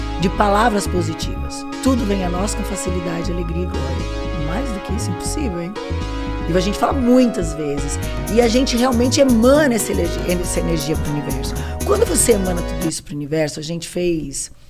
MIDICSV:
0, 0, Header, 1, 7, 480
1, 0, Start_track
1, 0, Tempo, 504202
1, 1882, Time_signature, 4, 2, 24, 8
1, 12275, End_track
2, 0, Start_track
2, 0, Title_t, "Analog synth pad"
2, 0, Program_c, 0, 89
2, 0, Note_on_c, 0, 73, 81
2, 0, Note_on_c, 0, 80, 89
2, 0, Note_on_c, 0, 87, 75
2, 3763, Note_off_c, 0, 80, 0
2, 3804, Note_on_c, 0, 78, 90
2, 7605, Note_off_c, 0, 73, 0
2, 7605, Note_off_c, 0, 87, 0
2, 7642, Note_on_c, 0, 59, 81
2, 7642, Note_on_c, 0, 82, 86
2, 7643, Note_on_c, 0, 75, 71
2, 11444, Note_off_c, 0, 82, 0
2, 11481, Note_on_c, 0, 80, 90
2, 12275, Note_off_c, 0, 59, 0
2, 12275, Note_off_c, 0, 75, 0
2, 12275, Note_off_c, 0, 78, 0
2, 12275, Note_off_c, 0, 80, 0
2, 12275, End_track
3, 0, Start_track
3, 0, Title_t, "Ambient pad"
3, 0, Program_c, 1, 92
3, 0, Note_on_c, 1, 61, 87
3, 0, Note_on_c, 1, 85, 99
3, 424, Note_on_c, 1, 68, 79
3, 1576, Note_off_c, 1, 85, 0
3, 8225, Note_on_c, 1, 75, 89
3, 8527, Note_off_c, 1, 61, 0
3, 12020, Note_on_c, 1, 85, 96
3, 12275, Note_off_c, 1, 68, 0
3, 12275, Note_off_c, 1, 75, 0
3, 12275, Note_off_c, 1, 85, 0
3, 12275, End_track
4, 0, Start_track
4, 0, Title_t, "Muted trumpet"
4, 0, Program_c, 2, 59
4, 0, Note_on_c, 2, 68, 100
4, 185, Note_off_c, 2, 68, 0
4, 203, Note_on_c, 2, 71, 100
4, 444, Note_on_c, 2, 73, 113
4, 458, Note_off_c, 2, 71, 0
4, 681, Note_on_c, 2, 70, 102
4, 695, Note_off_c, 2, 73, 0
4, 819, Note_on_c, 2, 68, 90
4, 833, Note_off_c, 2, 70, 0
4, 1298, Note_off_c, 2, 68, 0
4, 1883, Note_on_c, 2, 71, 105
4, 2564, Note_off_c, 2, 71, 0
4, 2599, Note_on_c, 2, 73, 124
4, 3282, Note_off_c, 2, 73, 0
4, 3565, Note_on_c, 2, 68, 84
4, 3701, Note_on_c, 2, 71, 91
4, 3715, Note_off_c, 2, 68, 0
4, 3804, Note_on_c, 2, 73, 110
4, 3818, Note_off_c, 2, 71, 0
4, 4659, Note_on_c, 2, 68, 98
4, 4673, Note_off_c, 2, 73, 0
4, 5378, Note_off_c, 2, 68, 0
4, 5486, Note_on_c, 2, 71, 104
4, 5560, Note_on_c, 2, 73, 90
4, 5574, Note_off_c, 2, 71, 0
4, 5633, Note_on_c, 2, 71, 109
4, 5647, Note_off_c, 2, 73, 0
4, 6198, Note_off_c, 2, 71, 0
4, 6204, Note_on_c, 2, 73, 110
4, 6649, Note_off_c, 2, 73, 0
4, 6684, Note_on_c, 2, 76, 111
4, 7365, Note_off_c, 2, 76, 0
4, 7645, Note_on_c, 2, 75, 114
4, 7867, Note_off_c, 2, 75, 0
4, 7883, Note_on_c, 2, 75, 124
4, 8564, Note_off_c, 2, 75, 0
4, 8607, Note_on_c, 2, 71, 89
4, 9286, Note_off_c, 2, 71, 0
4, 9561, Note_on_c, 2, 75, 122
4, 9936, Note_on_c, 2, 73, 112
4, 9951, Note_off_c, 2, 75, 0
4, 10417, Note_on_c, 2, 71, 97
4, 10432, Note_off_c, 2, 73, 0
4, 10524, Note_on_c, 2, 68, 91
4, 10538, Note_off_c, 2, 71, 0
4, 11243, Note_off_c, 2, 68, 0
4, 11960, Note_on_c, 2, 73, 119
4, 12275, Note_off_c, 2, 73, 0
4, 12275, End_track
5, 0, Start_track
5, 0, Title_t, "Analog polysynth"
5, 0, Program_c, 3, 90
5, 0, Note_on_c, 3, 61, 78
5, 0, Note_on_c, 3, 63, 72
5, 0, Note_on_c, 3, 64, 74
5, 0, Note_on_c, 3, 68, 86
5, 1134, Note_off_c, 3, 61, 0
5, 1135, Note_off_c, 3, 63, 0
5, 1137, Note_off_c, 3, 64, 0
5, 1138, Note_off_c, 3, 68, 0
5, 1639, Note_on_c, 3, 61, 76
5, 1640, Note_on_c, 3, 63, 68
5, 1642, Note_on_c, 3, 64, 70
5, 1644, Note_on_c, 3, 70, 84
5, 1855, Note_off_c, 3, 61, 0
5, 1856, Note_off_c, 3, 63, 0
5, 1857, Note_off_c, 3, 64, 0
5, 1858, Note_off_c, 3, 70, 0
5, 1877, Note_on_c, 3, 61, 78
5, 1879, Note_on_c, 3, 63, 71
5, 1882, Note_on_c, 3, 64, 70
5, 1886, Note_on_c, 3, 68, 85
5, 3054, Note_off_c, 3, 61, 0
5, 3055, Note_off_c, 3, 63, 0
5, 3057, Note_off_c, 3, 64, 0
5, 3058, Note_off_c, 3, 68, 0
5, 3558, Note_on_c, 3, 61, 74
5, 3559, Note_on_c, 3, 63, 69
5, 3561, Note_on_c, 3, 64, 72
5, 3563, Note_on_c, 3, 70, 83
5, 3775, Note_off_c, 3, 61, 0
5, 3775, Note_off_c, 3, 63, 0
5, 3776, Note_off_c, 3, 64, 0
5, 3777, Note_off_c, 3, 70, 0
5, 3796, Note_on_c, 3, 61, 79
5, 3799, Note_on_c, 3, 63, 72
5, 3802, Note_on_c, 3, 64, 69
5, 3805, Note_on_c, 3, 68, 89
5, 4973, Note_off_c, 3, 61, 0
5, 4975, Note_off_c, 3, 63, 0
5, 4976, Note_off_c, 3, 64, 0
5, 4978, Note_off_c, 3, 68, 0
5, 5479, Note_on_c, 3, 61, 76
5, 5480, Note_on_c, 3, 63, 71
5, 5482, Note_on_c, 3, 64, 70
5, 5483, Note_on_c, 3, 70, 84
5, 5695, Note_off_c, 3, 61, 0
5, 5696, Note_off_c, 3, 63, 0
5, 5697, Note_off_c, 3, 64, 0
5, 5697, Note_off_c, 3, 70, 0
5, 5717, Note_on_c, 3, 61, 79
5, 5720, Note_on_c, 3, 63, 73
5, 5723, Note_on_c, 3, 64, 71
5, 5726, Note_on_c, 3, 68, 88
5, 6894, Note_off_c, 3, 61, 0
5, 6896, Note_off_c, 3, 63, 0
5, 6897, Note_off_c, 3, 64, 0
5, 6899, Note_off_c, 3, 68, 0
5, 7399, Note_on_c, 3, 61, 79
5, 7400, Note_on_c, 3, 63, 71
5, 7402, Note_on_c, 3, 64, 69
5, 7404, Note_on_c, 3, 70, 82
5, 7615, Note_off_c, 3, 61, 0
5, 7616, Note_off_c, 3, 63, 0
5, 7617, Note_off_c, 3, 64, 0
5, 7618, Note_off_c, 3, 70, 0
5, 7637, Note_on_c, 3, 59, 78
5, 7640, Note_on_c, 3, 63, 73
5, 7643, Note_on_c, 3, 66, 71
5, 7647, Note_on_c, 3, 70, 86
5, 8814, Note_off_c, 3, 59, 0
5, 8816, Note_off_c, 3, 63, 0
5, 8817, Note_off_c, 3, 66, 0
5, 8819, Note_off_c, 3, 70, 0
5, 9320, Note_on_c, 3, 59, 78
5, 9322, Note_on_c, 3, 63, 72
5, 9323, Note_on_c, 3, 66, 71
5, 9324, Note_on_c, 3, 71, 86
5, 9536, Note_off_c, 3, 59, 0
5, 9537, Note_off_c, 3, 63, 0
5, 9537, Note_off_c, 3, 66, 0
5, 9538, Note_off_c, 3, 71, 0
5, 9557, Note_on_c, 3, 59, 76
5, 9560, Note_on_c, 3, 63, 69
5, 9564, Note_on_c, 3, 66, 70
5, 9567, Note_on_c, 3, 70, 87
5, 10734, Note_off_c, 3, 59, 0
5, 10736, Note_off_c, 3, 63, 0
5, 10738, Note_off_c, 3, 66, 0
5, 10739, Note_off_c, 3, 70, 0
5, 11239, Note_on_c, 3, 59, 80
5, 11240, Note_on_c, 3, 63, 73
5, 11242, Note_on_c, 3, 66, 69
5, 11243, Note_on_c, 3, 71, 84
5, 11455, Note_off_c, 3, 59, 0
5, 11456, Note_off_c, 3, 63, 0
5, 11457, Note_off_c, 3, 66, 0
5, 11457, Note_off_c, 3, 71, 0
5, 11476, Note_on_c, 3, 59, 77
5, 11479, Note_on_c, 3, 63, 75
5, 11482, Note_on_c, 3, 66, 71
5, 11485, Note_on_c, 3, 71, 88
5, 12275, Note_off_c, 3, 59, 0
5, 12275, Note_off_c, 3, 63, 0
5, 12275, Note_off_c, 3, 66, 0
5, 12275, Note_off_c, 3, 71, 0
5, 12275, End_track
6, 0, Start_track
6, 0, Title_t, "FM bass"
6, 0, Program_c, 4, 39
6, 0, Note_on_c, 4, 32, 102
6, 161, Note_off_c, 4, 32, 0
6, 202, Note_on_c, 4, 32, 89
6, 310, Note_off_c, 4, 32, 0
6, 336, Note_on_c, 4, 32, 89
6, 649, Note_off_c, 4, 32, 0
6, 816, Note_on_c, 4, 39, 98
6, 901, Note_off_c, 4, 39, 0
6, 920, Note_on_c, 4, 44, 104
6, 1030, Note_off_c, 4, 44, 0
6, 1160, Note_on_c, 4, 30, 109
6, 1269, Note_off_c, 4, 30, 0
6, 1295, Note_on_c, 4, 37, 84
6, 1381, Note_off_c, 4, 37, 0
6, 1775, Note_on_c, 4, 40, 84
6, 1860, Note_off_c, 4, 40, 0
6, 1880, Note_on_c, 4, 32, 101
6, 2080, Note_off_c, 4, 32, 0
6, 2120, Note_on_c, 4, 32, 87
6, 2229, Note_off_c, 4, 32, 0
6, 2256, Note_on_c, 4, 32, 92
6, 2569, Note_off_c, 4, 32, 0
6, 2736, Note_on_c, 4, 39, 99
6, 2821, Note_off_c, 4, 39, 0
6, 3081, Note_on_c, 4, 32, 97
6, 3320, Note_on_c, 4, 39, 98
6, 3334, Note_off_c, 4, 32, 0
6, 3520, Note_off_c, 4, 39, 0
6, 3560, Note_on_c, 4, 39, 91
6, 3669, Note_off_c, 4, 39, 0
6, 3695, Note_on_c, 4, 40, 96
6, 3780, Note_off_c, 4, 40, 0
6, 3800, Note_on_c, 4, 32, 105
6, 4000, Note_off_c, 4, 32, 0
6, 4040, Note_on_c, 4, 32, 89
6, 4149, Note_off_c, 4, 32, 0
6, 4174, Note_on_c, 4, 32, 90
6, 4488, Note_off_c, 4, 32, 0
6, 4654, Note_on_c, 4, 39, 96
6, 4740, Note_off_c, 4, 39, 0
6, 4760, Note_on_c, 4, 44, 105
6, 4869, Note_off_c, 4, 44, 0
6, 5001, Note_on_c, 4, 30, 105
6, 5110, Note_off_c, 4, 30, 0
6, 5135, Note_on_c, 4, 37, 84
6, 5221, Note_off_c, 4, 37, 0
6, 5616, Note_on_c, 4, 40, 83
6, 5701, Note_off_c, 4, 40, 0
6, 5720, Note_on_c, 4, 32, 102
6, 5920, Note_off_c, 4, 32, 0
6, 5962, Note_on_c, 4, 32, 91
6, 6070, Note_off_c, 4, 32, 0
6, 6096, Note_on_c, 4, 32, 90
6, 6409, Note_off_c, 4, 32, 0
6, 6576, Note_on_c, 4, 39, 94
6, 6661, Note_off_c, 4, 39, 0
6, 7056, Note_on_c, 4, 32, 88
6, 7141, Note_off_c, 4, 32, 0
6, 7401, Note_on_c, 4, 32, 84
6, 7536, Note_on_c, 4, 42, 85
6, 7551, Note_off_c, 4, 32, 0
6, 7621, Note_off_c, 4, 42, 0
6, 7641, Note_on_c, 4, 32, 100
6, 7840, Note_off_c, 4, 32, 0
6, 7882, Note_on_c, 4, 32, 89
6, 7990, Note_off_c, 4, 32, 0
6, 8016, Note_on_c, 4, 32, 90
6, 8329, Note_off_c, 4, 32, 0
6, 8498, Note_on_c, 4, 39, 99
6, 8582, Note_off_c, 4, 39, 0
6, 8602, Note_on_c, 4, 44, 105
6, 8711, Note_off_c, 4, 44, 0
6, 8844, Note_on_c, 4, 30, 108
6, 8951, Note_off_c, 4, 30, 0
6, 8977, Note_on_c, 4, 37, 84
6, 9062, Note_off_c, 4, 37, 0
6, 9457, Note_on_c, 4, 39, 84
6, 9542, Note_off_c, 4, 39, 0
6, 9562, Note_on_c, 4, 32, 103
6, 9761, Note_off_c, 4, 32, 0
6, 9802, Note_on_c, 4, 32, 91
6, 9911, Note_off_c, 4, 32, 0
6, 9937, Note_on_c, 4, 32, 95
6, 10249, Note_off_c, 4, 32, 0
6, 10416, Note_on_c, 4, 39, 102
6, 10501, Note_off_c, 4, 39, 0
6, 10761, Note_on_c, 4, 32, 99
6, 11001, Note_on_c, 4, 39, 97
6, 11015, Note_off_c, 4, 32, 0
6, 11200, Note_off_c, 4, 39, 0
6, 11240, Note_on_c, 4, 39, 95
6, 11350, Note_off_c, 4, 39, 0
6, 11376, Note_on_c, 4, 39, 97
6, 11461, Note_off_c, 4, 39, 0
6, 11481, Note_on_c, 4, 32, 101
6, 11680, Note_off_c, 4, 32, 0
6, 11721, Note_on_c, 4, 32, 94
6, 11830, Note_off_c, 4, 32, 0
6, 11857, Note_on_c, 4, 32, 93
6, 12169, Note_off_c, 4, 32, 0
6, 12275, End_track
7, 0, Start_track
7, 0, Title_t, "Drums"
7, 7642, Note_on_c, 9, 82, 40
7, 7643, Note_on_c, 9, 62, 50
7, 7738, Note_off_c, 9, 62, 0
7, 7738, Note_off_c, 9, 82, 0
7, 7778, Note_on_c, 9, 63, 94
7, 7873, Note_off_c, 9, 63, 0
7, 7878, Note_on_c, 9, 82, 100
7, 7973, Note_off_c, 9, 82, 0
7, 8016, Note_on_c, 9, 82, 58
7, 8024, Note_on_c, 9, 62, 79
7, 8111, Note_off_c, 9, 82, 0
7, 8119, Note_off_c, 9, 62, 0
7, 8126, Note_on_c, 9, 82, 37
7, 8221, Note_off_c, 9, 82, 0
7, 8356, Note_on_c, 9, 82, 84
7, 8451, Note_off_c, 9, 82, 0
7, 8493, Note_on_c, 9, 82, 54
7, 8495, Note_on_c, 9, 62, 55
7, 8504, Note_on_c, 9, 63, 71
7, 8588, Note_off_c, 9, 82, 0
7, 8590, Note_off_c, 9, 62, 0
7, 8599, Note_off_c, 9, 63, 0
7, 8607, Note_on_c, 9, 82, 39
7, 8703, Note_off_c, 9, 82, 0
7, 8845, Note_on_c, 9, 62, 76
7, 8846, Note_on_c, 9, 64, 79
7, 8848, Note_on_c, 9, 82, 97
7, 8940, Note_off_c, 9, 62, 0
7, 8942, Note_off_c, 9, 64, 0
7, 8943, Note_off_c, 9, 82, 0
7, 8973, Note_on_c, 9, 82, 54
7, 9068, Note_off_c, 9, 82, 0
7, 9084, Note_on_c, 9, 63, 89
7, 9086, Note_on_c, 9, 82, 39
7, 9179, Note_off_c, 9, 63, 0
7, 9181, Note_off_c, 9, 82, 0
7, 9322, Note_on_c, 9, 82, 97
7, 9323, Note_on_c, 9, 62, 59
7, 9418, Note_off_c, 9, 62, 0
7, 9418, Note_off_c, 9, 82, 0
7, 9457, Note_on_c, 9, 82, 50
7, 9553, Note_off_c, 9, 82, 0
7, 9565, Note_on_c, 9, 82, 40
7, 9660, Note_off_c, 9, 82, 0
7, 9691, Note_on_c, 9, 63, 89
7, 9697, Note_on_c, 9, 62, 85
7, 9786, Note_off_c, 9, 63, 0
7, 9792, Note_off_c, 9, 62, 0
7, 9802, Note_on_c, 9, 82, 100
7, 9897, Note_off_c, 9, 82, 0
7, 9933, Note_on_c, 9, 82, 55
7, 10028, Note_off_c, 9, 82, 0
7, 10048, Note_on_c, 9, 82, 42
7, 10143, Note_off_c, 9, 82, 0
7, 10183, Note_on_c, 9, 62, 52
7, 10278, Note_off_c, 9, 62, 0
7, 10285, Note_on_c, 9, 82, 90
7, 10380, Note_off_c, 9, 82, 0
7, 10416, Note_on_c, 9, 63, 73
7, 10418, Note_on_c, 9, 82, 52
7, 10420, Note_on_c, 9, 64, 86
7, 10511, Note_off_c, 9, 63, 0
7, 10514, Note_off_c, 9, 82, 0
7, 10515, Note_off_c, 9, 64, 0
7, 10520, Note_on_c, 9, 62, 78
7, 10528, Note_on_c, 9, 82, 39
7, 10616, Note_off_c, 9, 62, 0
7, 10623, Note_off_c, 9, 82, 0
7, 10761, Note_on_c, 9, 82, 95
7, 10856, Note_off_c, 9, 82, 0
7, 10891, Note_on_c, 9, 64, 92
7, 10896, Note_on_c, 9, 82, 50
7, 10986, Note_off_c, 9, 64, 0
7, 10991, Note_off_c, 9, 82, 0
7, 11002, Note_on_c, 9, 63, 95
7, 11006, Note_on_c, 9, 82, 42
7, 11007, Note_on_c, 9, 62, 54
7, 11097, Note_off_c, 9, 63, 0
7, 11101, Note_off_c, 9, 82, 0
7, 11102, Note_off_c, 9, 62, 0
7, 11242, Note_on_c, 9, 82, 104
7, 11338, Note_off_c, 9, 82, 0
7, 11377, Note_on_c, 9, 62, 79
7, 11377, Note_on_c, 9, 82, 55
7, 11472, Note_off_c, 9, 82, 0
7, 11473, Note_off_c, 9, 62, 0
7, 11478, Note_on_c, 9, 82, 40
7, 11574, Note_off_c, 9, 82, 0
7, 11610, Note_on_c, 9, 63, 109
7, 11705, Note_off_c, 9, 63, 0
7, 11717, Note_on_c, 9, 82, 94
7, 11813, Note_off_c, 9, 82, 0
7, 11852, Note_on_c, 9, 82, 58
7, 11864, Note_on_c, 9, 62, 51
7, 11947, Note_off_c, 9, 82, 0
7, 11959, Note_off_c, 9, 62, 0
7, 11968, Note_on_c, 9, 82, 44
7, 12063, Note_off_c, 9, 82, 0
7, 12200, Note_on_c, 9, 62, 84
7, 12202, Note_on_c, 9, 82, 103
7, 12275, Note_off_c, 9, 62, 0
7, 12275, Note_off_c, 9, 82, 0
7, 12275, End_track
0, 0, End_of_file